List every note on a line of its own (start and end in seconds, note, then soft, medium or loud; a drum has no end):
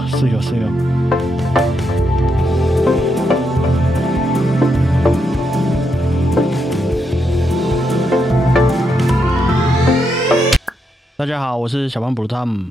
0.00 6.98 C3 medium
0.00 10.49 F3 medium
0.00 6.99 A3 medium
0.00 1.76 F4 medium
0.00 6.98 A4 medium
1.11 1.24 C4 medium
1.11 1.24 F4 medium
1.11 1.24 A4 medium
1.11 1.24 C5 medium
1.56 1.68 C4 medium
1.56 1.68 F4 medium
1.56 1.68 A4 medium
1.56 1.68 D5 loud
1.78 3.51 G4 medium
2.87 2.99 C4 medium
2.87 2.99 F4 medium
2.87 2.99 A4 medium
2.87 2.99 C5 medium
3.30 3.43 C4 medium
3.30 3.43 F4 medium
3.30 3.43 A4 medium
3.30 3.43 D5 loud
3.53 6.99 D4 medium
4.62 4.74 D4 medium
4.62 4.74 F4 medium
4.62 4.74 A4 medium
4.62 4.74 C5 medium
5.05 5.18 D4 medium
5.05 5.18 F4 medium
5.05 5.18 A4 medium
5.05 5.18 D5 loud
6.37 6.49 D4 medium
6.37 6.49 F4 medium
6.37 6.49 A4 medium
6.37 6.49 C5 medium
7.02 10.49 C3 medium
7.02 10.49 A3 medium
7.02 10.49 F4 medium
7.02 10.50 A4 medium
7.02 riser medium
8.12 8.25 C4 medium
8.12 8.25 F4 medium
8.12 8.25 A4 medium
8.12 8.24 C5 medium
8.55 8.68 C4 medium
8.55 8.68 F4 medium
8.55 8.68 A4 medium
8.55 8.68 D5 loud
9.87 10.00 C4 medium
9.87 10.00 F4 medium
9.87 10.00 A4 medium
9.87 10.00 C5 medium
10.31 10.43 C4 medium
10.31 10.43 F4 medium
10.31 10.43 A4 medium
10.31 10.43 D5 loud
10.53 10.56 D1 medium
10.53 10.56 D3 medium
10.53 10.56 A3 medium
10.53 kick loud
10.53 closed hi-hat medium
10.53 crash loud
10.53 impact medium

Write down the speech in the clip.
是有是有。大家好，我是小胖布鲁他姆。